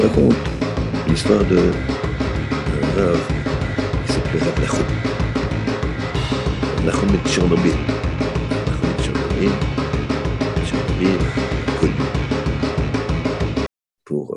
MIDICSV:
0, 0, Header, 1, 3, 480
1, 0, Start_track
1, 0, Tempo, 315956
1, 1639, Time_signature, 4, 2, 24, 8
1, 20758, End_track
2, 0, Start_track
2, 0, Title_t, "Picked electric bass"
2, 0, Program_c, 0, 34
2, 210, Note_on_c, 0, 29, 94
2, 388, Note_off_c, 0, 29, 0
2, 444, Note_on_c, 0, 38, 84
2, 624, Note_off_c, 0, 38, 0
2, 683, Note_on_c, 0, 33, 94
2, 864, Note_off_c, 0, 33, 0
2, 910, Note_on_c, 0, 33, 99
2, 1095, Note_off_c, 0, 33, 0
2, 1168, Note_on_c, 0, 33, 83
2, 1529, Note_off_c, 0, 33, 0
2, 1644, Note_on_c, 0, 31, 92
2, 1791, Note_off_c, 0, 31, 0
2, 1874, Note_on_c, 0, 31, 100
2, 2023, Note_off_c, 0, 31, 0
2, 2133, Note_on_c, 0, 31, 88
2, 2363, Note_off_c, 0, 31, 0
2, 2363, Note_on_c, 0, 36, 88
2, 2510, Note_off_c, 0, 36, 0
2, 2613, Note_on_c, 0, 36, 94
2, 2905, Note_off_c, 0, 36, 0
2, 3092, Note_on_c, 0, 36, 88
2, 3237, Note_off_c, 0, 36, 0
2, 3303, Note_on_c, 0, 36, 79
2, 3457, Note_off_c, 0, 36, 0
2, 3563, Note_on_c, 0, 38, 86
2, 3711, Note_off_c, 0, 38, 0
2, 3798, Note_on_c, 0, 38, 90
2, 3947, Note_off_c, 0, 38, 0
2, 4041, Note_on_c, 0, 38, 97
2, 4189, Note_off_c, 0, 38, 0
2, 4285, Note_on_c, 0, 38, 77
2, 4433, Note_off_c, 0, 38, 0
2, 4530, Note_on_c, 0, 38, 97
2, 4824, Note_off_c, 0, 38, 0
2, 5002, Note_on_c, 0, 38, 91
2, 5151, Note_off_c, 0, 38, 0
2, 5253, Note_on_c, 0, 38, 75
2, 5399, Note_off_c, 0, 38, 0
2, 5486, Note_on_c, 0, 31, 88
2, 5634, Note_off_c, 0, 31, 0
2, 5721, Note_on_c, 0, 31, 98
2, 5871, Note_off_c, 0, 31, 0
2, 5967, Note_on_c, 0, 31, 94
2, 6115, Note_off_c, 0, 31, 0
2, 6203, Note_on_c, 0, 36, 93
2, 6353, Note_off_c, 0, 36, 0
2, 6459, Note_on_c, 0, 36, 103
2, 6752, Note_off_c, 0, 36, 0
2, 6926, Note_on_c, 0, 36, 97
2, 7075, Note_off_c, 0, 36, 0
2, 7176, Note_on_c, 0, 31, 80
2, 7323, Note_off_c, 0, 31, 0
2, 7421, Note_on_c, 0, 33, 88
2, 7566, Note_off_c, 0, 33, 0
2, 7659, Note_on_c, 0, 33, 90
2, 7804, Note_off_c, 0, 33, 0
2, 7891, Note_on_c, 0, 33, 103
2, 8039, Note_off_c, 0, 33, 0
2, 8129, Note_on_c, 0, 33, 86
2, 8278, Note_off_c, 0, 33, 0
2, 8371, Note_on_c, 0, 33, 102
2, 8667, Note_off_c, 0, 33, 0
2, 8844, Note_on_c, 0, 33, 85
2, 8995, Note_off_c, 0, 33, 0
2, 9081, Note_on_c, 0, 33, 65
2, 9233, Note_off_c, 0, 33, 0
2, 9336, Note_on_c, 0, 36, 93
2, 9484, Note_off_c, 0, 36, 0
2, 9565, Note_on_c, 0, 36, 97
2, 9716, Note_off_c, 0, 36, 0
2, 9820, Note_on_c, 0, 36, 95
2, 9966, Note_off_c, 0, 36, 0
2, 10030, Note_on_c, 0, 37, 83
2, 10186, Note_off_c, 0, 37, 0
2, 10291, Note_on_c, 0, 43, 92
2, 10440, Note_off_c, 0, 43, 0
2, 10529, Note_on_c, 0, 37, 92
2, 10679, Note_off_c, 0, 37, 0
2, 10760, Note_on_c, 0, 37, 93
2, 10912, Note_off_c, 0, 37, 0
2, 10996, Note_on_c, 0, 38, 80
2, 11149, Note_off_c, 0, 38, 0
2, 11245, Note_on_c, 0, 38, 94
2, 11396, Note_off_c, 0, 38, 0
2, 11481, Note_on_c, 0, 38, 92
2, 11633, Note_off_c, 0, 38, 0
2, 11723, Note_on_c, 0, 38, 96
2, 11874, Note_off_c, 0, 38, 0
2, 11942, Note_on_c, 0, 33, 91
2, 12100, Note_off_c, 0, 33, 0
2, 12201, Note_on_c, 0, 40, 101
2, 12353, Note_off_c, 0, 40, 0
2, 12422, Note_on_c, 0, 33, 90
2, 12579, Note_off_c, 0, 33, 0
2, 12679, Note_on_c, 0, 33, 93
2, 12831, Note_off_c, 0, 33, 0
2, 12905, Note_on_c, 0, 33, 84
2, 13061, Note_off_c, 0, 33, 0
2, 13163, Note_on_c, 0, 36, 92
2, 13314, Note_off_c, 0, 36, 0
2, 13397, Note_on_c, 0, 36, 90
2, 13550, Note_off_c, 0, 36, 0
2, 13643, Note_on_c, 0, 36, 94
2, 13793, Note_off_c, 0, 36, 0
2, 13893, Note_on_c, 0, 37, 83
2, 14040, Note_off_c, 0, 37, 0
2, 14125, Note_on_c, 0, 43, 100
2, 14275, Note_off_c, 0, 43, 0
2, 14373, Note_on_c, 0, 37, 95
2, 14520, Note_off_c, 0, 37, 0
2, 14604, Note_on_c, 0, 37, 85
2, 14753, Note_off_c, 0, 37, 0
2, 14863, Note_on_c, 0, 38, 77
2, 15006, Note_off_c, 0, 38, 0
2, 15089, Note_on_c, 0, 38, 105
2, 15237, Note_off_c, 0, 38, 0
2, 15327, Note_on_c, 0, 38, 88
2, 15475, Note_off_c, 0, 38, 0
2, 15560, Note_on_c, 0, 32, 88
2, 15710, Note_off_c, 0, 32, 0
2, 15791, Note_on_c, 0, 33, 89
2, 15944, Note_off_c, 0, 33, 0
2, 16037, Note_on_c, 0, 40, 92
2, 16188, Note_off_c, 0, 40, 0
2, 16269, Note_on_c, 0, 33, 101
2, 16422, Note_off_c, 0, 33, 0
2, 16526, Note_on_c, 0, 33, 90
2, 16674, Note_off_c, 0, 33, 0
2, 16764, Note_on_c, 0, 33, 80
2, 16912, Note_off_c, 0, 33, 0
2, 16999, Note_on_c, 0, 36, 89
2, 17149, Note_off_c, 0, 36, 0
2, 17241, Note_on_c, 0, 36, 98
2, 17390, Note_off_c, 0, 36, 0
2, 17491, Note_on_c, 0, 38, 94
2, 17636, Note_off_c, 0, 38, 0
2, 17713, Note_on_c, 0, 37, 88
2, 17864, Note_off_c, 0, 37, 0
2, 17960, Note_on_c, 0, 43, 93
2, 18109, Note_off_c, 0, 43, 0
2, 18176, Note_on_c, 0, 37, 105
2, 18332, Note_off_c, 0, 37, 0
2, 18447, Note_on_c, 0, 37, 95
2, 18593, Note_off_c, 0, 37, 0
2, 18670, Note_on_c, 0, 38, 81
2, 18821, Note_off_c, 0, 38, 0
2, 18923, Note_on_c, 0, 38, 94
2, 19070, Note_off_c, 0, 38, 0
2, 19130, Note_on_c, 0, 38, 95
2, 19287, Note_off_c, 0, 38, 0
2, 19406, Note_on_c, 0, 38, 91
2, 19552, Note_off_c, 0, 38, 0
2, 19619, Note_on_c, 0, 33, 86
2, 19773, Note_off_c, 0, 33, 0
2, 19880, Note_on_c, 0, 40, 102
2, 20027, Note_off_c, 0, 40, 0
2, 20113, Note_on_c, 0, 33, 90
2, 20262, Note_off_c, 0, 33, 0
2, 20353, Note_on_c, 0, 33, 98
2, 20502, Note_off_c, 0, 33, 0
2, 20601, Note_on_c, 0, 37, 78
2, 20747, Note_off_c, 0, 37, 0
2, 20758, End_track
3, 0, Start_track
3, 0, Title_t, "Drums"
3, 210, Note_on_c, 9, 36, 108
3, 210, Note_on_c, 9, 46, 57
3, 362, Note_off_c, 9, 36, 0
3, 362, Note_off_c, 9, 46, 0
3, 459, Note_on_c, 9, 38, 125
3, 611, Note_off_c, 9, 38, 0
3, 693, Note_on_c, 9, 36, 113
3, 693, Note_on_c, 9, 46, 65
3, 845, Note_off_c, 9, 36, 0
3, 845, Note_off_c, 9, 46, 0
3, 931, Note_on_c, 9, 38, 114
3, 1083, Note_off_c, 9, 38, 0
3, 1164, Note_on_c, 9, 38, 66
3, 1169, Note_on_c, 9, 36, 123
3, 1316, Note_off_c, 9, 38, 0
3, 1321, Note_off_c, 9, 36, 0
3, 1417, Note_on_c, 9, 38, 91
3, 1569, Note_off_c, 9, 38, 0
3, 1649, Note_on_c, 9, 49, 65
3, 1653, Note_on_c, 9, 36, 109
3, 1801, Note_off_c, 9, 49, 0
3, 1805, Note_off_c, 9, 36, 0
3, 1900, Note_on_c, 9, 38, 106
3, 2052, Note_off_c, 9, 38, 0
3, 2129, Note_on_c, 9, 49, 62
3, 2136, Note_on_c, 9, 36, 112
3, 2281, Note_off_c, 9, 49, 0
3, 2287, Note_off_c, 9, 36, 0
3, 2383, Note_on_c, 9, 38, 118
3, 2497, Note_on_c, 9, 36, 86
3, 2535, Note_off_c, 9, 38, 0
3, 2618, Note_off_c, 9, 36, 0
3, 2618, Note_on_c, 9, 36, 102
3, 2626, Note_on_c, 9, 49, 65
3, 2770, Note_off_c, 9, 36, 0
3, 2778, Note_off_c, 9, 49, 0
3, 2865, Note_on_c, 9, 38, 107
3, 3017, Note_off_c, 9, 38, 0
3, 3094, Note_on_c, 9, 36, 120
3, 3098, Note_on_c, 9, 49, 66
3, 3246, Note_off_c, 9, 36, 0
3, 3250, Note_off_c, 9, 49, 0
3, 3342, Note_on_c, 9, 38, 96
3, 3455, Note_on_c, 9, 36, 84
3, 3494, Note_off_c, 9, 38, 0
3, 3573, Note_off_c, 9, 36, 0
3, 3573, Note_on_c, 9, 36, 96
3, 3583, Note_on_c, 9, 49, 56
3, 3725, Note_off_c, 9, 36, 0
3, 3735, Note_off_c, 9, 49, 0
3, 3818, Note_on_c, 9, 38, 107
3, 3970, Note_off_c, 9, 38, 0
3, 4043, Note_on_c, 9, 49, 62
3, 4049, Note_on_c, 9, 36, 97
3, 4195, Note_off_c, 9, 49, 0
3, 4201, Note_off_c, 9, 36, 0
3, 4294, Note_on_c, 9, 38, 117
3, 4411, Note_on_c, 9, 36, 103
3, 4445, Note_off_c, 9, 38, 0
3, 4526, Note_on_c, 9, 49, 62
3, 4528, Note_off_c, 9, 36, 0
3, 4528, Note_on_c, 9, 36, 104
3, 4678, Note_off_c, 9, 49, 0
3, 4680, Note_off_c, 9, 36, 0
3, 4770, Note_on_c, 9, 38, 115
3, 4922, Note_off_c, 9, 38, 0
3, 5007, Note_on_c, 9, 36, 115
3, 5007, Note_on_c, 9, 49, 66
3, 5158, Note_off_c, 9, 49, 0
3, 5159, Note_off_c, 9, 36, 0
3, 5252, Note_on_c, 9, 38, 98
3, 5370, Note_on_c, 9, 36, 85
3, 5404, Note_off_c, 9, 38, 0
3, 5486, Note_on_c, 9, 49, 62
3, 5491, Note_off_c, 9, 36, 0
3, 5491, Note_on_c, 9, 36, 86
3, 5638, Note_off_c, 9, 49, 0
3, 5643, Note_off_c, 9, 36, 0
3, 5743, Note_on_c, 9, 38, 111
3, 5895, Note_off_c, 9, 38, 0
3, 5974, Note_on_c, 9, 36, 114
3, 5977, Note_on_c, 9, 49, 56
3, 6126, Note_off_c, 9, 36, 0
3, 6129, Note_off_c, 9, 49, 0
3, 6214, Note_on_c, 9, 38, 127
3, 6336, Note_on_c, 9, 36, 97
3, 6366, Note_off_c, 9, 38, 0
3, 6457, Note_off_c, 9, 36, 0
3, 6457, Note_on_c, 9, 36, 108
3, 6459, Note_on_c, 9, 49, 69
3, 6609, Note_off_c, 9, 36, 0
3, 6611, Note_off_c, 9, 49, 0
3, 6700, Note_on_c, 9, 38, 109
3, 6852, Note_off_c, 9, 38, 0
3, 6935, Note_on_c, 9, 49, 75
3, 6938, Note_on_c, 9, 36, 117
3, 7087, Note_off_c, 9, 49, 0
3, 7090, Note_off_c, 9, 36, 0
3, 7180, Note_on_c, 9, 38, 111
3, 7299, Note_on_c, 9, 36, 89
3, 7332, Note_off_c, 9, 38, 0
3, 7421, Note_off_c, 9, 36, 0
3, 7421, Note_on_c, 9, 36, 102
3, 7427, Note_on_c, 9, 49, 66
3, 7572, Note_off_c, 9, 36, 0
3, 7579, Note_off_c, 9, 49, 0
3, 7662, Note_on_c, 9, 38, 107
3, 7814, Note_off_c, 9, 38, 0
3, 7895, Note_on_c, 9, 36, 121
3, 7900, Note_on_c, 9, 49, 62
3, 8047, Note_off_c, 9, 36, 0
3, 8052, Note_off_c, 9, 49, 0
3, 8132, Note_on_c, 9, 38, 127
3, 8253, Note_on_c, 9, 36, 102
3, 8284, Note_off_c, 9, 38, 0
3, 8369, Note_on_c, 9, 49, 66
3, 8373, Note_off_c, 9, 36, 0
3, 8373, Note_on_c, 9, 36, 95
3, 8521, Note_off_c, 9, 49, 0
3, 8525, Note_off_c, 9, 36, 0
3, 8614, Note_on_c, 9, 38, 107
3, 8766, Note_off_c, 9, 38, 0
3, 8848, Note_on_c, 9, 49, 63
3, 8852, Note_on_c, 9, 36, 122
3, 9000, Note_off_c, 9, 49, 0
3, 9004, Note_off_c, 9, 36, 0
3, 9095, Note_on_c, 9, 38, 62
3, 9247, Note_off_c, 9, 38, 0
3, 9337, Note_on_c, 9, 36, 113
3, 9345, Note_on_c, 9, 57, 116
3, 9489, Note_off_c, 9, 36, 0
3, 9497, Note_off_c, 9, 57, 0
3, 9591, Note_on_c, 9, 38, 110
3, 9743, Note_off_c, 9, 38, 0
3, 9815, Note_on_c, 9, 36, 115
3, 9817, Note_on_c, 9, 51, 76
3, 9967, Note_off_c, 9, 36, 0
3, 9969, Note_off_c, 9, 51, 0
3, 10064, Note_on_c, 9, 38, 122
3, 10216, Note_off_c, 9, 38, 0
3, 10296, Note_on_c, 9, 36, 123
3, 10297, Note_on_c, 9, 51, 87
3, 10448, Note_off_c, 9, 36, 0
3, 10449, Note_off_c, 9, 51, 0
3, 10534, Note_on_c, 9, 38, 113
3, 10686, Note_off_c, 9, 38, 0
3, 10759, Note_on_c, 9, 51, 91
3, 10769, Note_on_c, 9, 36, 121
3, 10911, Note_off_c, 9, 51, 0
3, 10921, Note_off_c, 9, 36, 0
3, 11016, Note_on_c, 9, 38, 112
3, 11167, Note_off_c, 9, 38, 0
3, 11249, Note_on_c, 9, 51, 83
3, 11250, Note_on_c, 9, 36, 114
3, 11401, Note_off_c, 9, 51, 0
3, 11402, Note_off_c, 9, 36, 0
3, 11497, Note_on_c, 9, 38, 102
3, 11649, Note_off_c, 9, 38, 0
3, 11730, Note_on_c, 9, 36, 105
3, 11732, Note_on_c, 9, 51, 83
3, 11882, Note_off_c, 9, 36, 0
3, 11884, Note_off_c, 9, 51, 0
3, 11977, Note_on_c, 9, 38, 127
3, 12129, Note_off_c, 9, 38, 0
3, 12202, Note_on_c, 9, 51, 72
3, 12207, Note_on_c, 9, 36, 123
3, 12354, Note_off_c, 9, 51, 0
3, 12359, Note_off_c, 9, 36, 0
3, 12460, Note_on_c, 9, 38, 110
3, 12612, Note_off_c, 9, 38, 0
3, 12690, Note_on_c, 9, 36, 119
3, 12691, Note_on_c, 9, 51, 78
3, 12841, Note_off_c, 9, 36, 0
3, 12843, Note_off_c, 9, 51, 0
3, 12925, Note_on_c, 9, 38, 110
3, 13077, Note_off_c, 9, 38, 0
3, 13168, Note_on_c, 9, 36, 124
3, 13169, Note_on_c, 9, 51, 76
3, 13320, Note_off_c, 9, 36, 0
3, 13321, Note_off_c, 9, 51, 0
3, 13415, Note_on_c, 9, 38, 112
3, 13567, Note_off_c, 9, 38, 0
3, 13647, Note_on_c, 9, 51, 80
3, 13650, Note_on_c, 9, 36, 113
3, 13798, Note_off_c, 9, 51, 0
3, 13802, Note_off_c, 9, 36, 0
3, 13897, Note_on_c, 9, 38, 124
3, 14049, Note_off_c, 9, 38, 0
3, 14127, Note_on_c, 9, 51, 86
3, 14132, Note_on_c, 9, 36, 120
3, 14279, Note_off_c, 9, 51, 0
3, 14284, Note_off_c, 9, 36, 0
3, 14370, Note_on_c, 9, 38, 99
3, 14522, Note_off_c, 9, 38, 0
3, 14602, Note_on_c, 9, 51, 89
3, 14609, Note_on_c, 9, 36, 120
3, 14754, Note_off_c, 9, 51, 0
3, 14761, Note_off_c, 9, 36, 0
3, 14850, Note_on_c, 9, 38, 112
3, 15002, Note_off_c, 9, 38, 0
3, 15092, Note_on_c, 9, 36, 110
3, 15097, Note_on_c, 9, 51, 82
3, 15244, Note_off_c, 9, 36, 0
3, 15249, Note_off_c, 9, 51, 0
3, 15337, Note_on_c, 9, 38, 116
3, 15489, Note_off_c, 9, 38, 0
3, 15571, Note_on_c, 9, 36, 112
3, 15574, Note_on_c, 9, 51, 70
3, 15722, Note_off_c, 9, 36, 0
3, 15726, Note_off_c, 9, 51, 0
3, 15810, Note_on_c, 9, 38, 120
3, 15961, Note_off_c, 9, 38, 0
3, 16049, Note_on_c, 9, 36, 117
3, 16057, Note_on_c, 9, 51, 85
3, 16201, Note_off_c, 9, 36, 0
3, 16208, Note_off_c, 9, 51, 0
3, 16306, Note_on_c, 9, 38, 99
3, 16458, Note_off_c, 9, 38, 0
3, 16532, Note_on_c, 9, 36, 117
3, 16536, Note_on_c, 9, 51, 83
3, 16684, Note_off_c, 9, 36, 0
3, 16688, Note_off_c, 9, 51, 0
3, 16775, Note_on_c, 9, 38, 106
3, 16927, Note_off_c, 9, 38, 0
3, 17013, Note_on_c, 9, 36, 107
3, 17023, Note_on_c, 9, 49, 101
3, 17165, Note_off_c, 9, 36, 0
3, 17175, Note_off_c, 9, 49, 0
3, 17272, Note_on_c, 9, 38, 110
3, 17424, Note_off_c, 9, 38, 0
3, 17491, Note_on_c, 9, 36, 113
3, 17493, Note_on_c, 9, 51, 75
3, 17643, Note_off_c, 9, 36, 0
3, 17645, Note_off_c, 9, 51, 0
3, 17739, Note_on_c, 9, 38, 127
3, 17891, Note_off_c, 9, 38, 0
3, 17969, Note_on_c, 9, 36, 115
3, 17972, Note_on_c, 9, 51, 82
3, 18121, Note_off_c, 9, 36, 0
3, 18124, Note_off_c, 9, 51, 0
3, 18224, Note_on_c, 9, 38, 112
3, 18376, Note_off_c, 9, 38, 0
3, 18449, Note_on_c, 9, 51, 87
3, 18450, Note_on_c, 9, 36, 122
3, 18601, Note_off_c, 9, 51, 0
3, 18602, Note_off_c, 9, 36, 0
3, 18699, Note_on_c, 9, 38, 117
3, 18851, Note_off_c, 9, 38, 0
3, 18926, Note_on_c, 9, 51, 78
3, 18929, Note_on_c, 9, 36, 107
3, 19078, Note_off_c, 9, 51, 0
3, 19081, Note_off_c, 9, 36, 0
3, 19179, Note_on_c, 9, 38, 112
3, 19331, Note_off_c, 9, 38, 0
3, 19410, Note_on_c, 9, 36, 109
3, 19410, Note_on_c, 9, 51, 74
3, 19562, Note_off_c, 9, 36, 0
3, 19562, Note_off_c, 9, 51, 0
3, 19657, Note_on_c, 9, 38, 127
3, 19809, Note_off_c, 9, 38, 0
3, 19880, Note_on_c, 9, 51, 78
3, 19890, Note_on_c, 9, 36, 118
3, 20032, Note_off_c, 9, 51, 0
3, 20042, Note_off_c, 9, 36, 0
3, 20127, Note_on_c, 9, 38, 112
3, 20279, Note_off_c, 9, 38, 0
3, 20356, Note_on_c, 9, 51, 85
3, 20367, Note_on_c, 9, 36, 123
3, 20508, Note_off_c, 9, 51, 0
3, 20518, Note_off_c, 9, 36, 0
3, 20607, Note_on_c, 9, 38, 120
3, 20758, Note_off_c, 9, 38, 0
3, 20758, End_track
0, 0, End_of_file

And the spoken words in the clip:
raconte l'histoire d'un Rav qui s'appelait Rav Nachum. Rav de Tchernobyl. Rav Tchernobyl, Tchernobyl, connu pour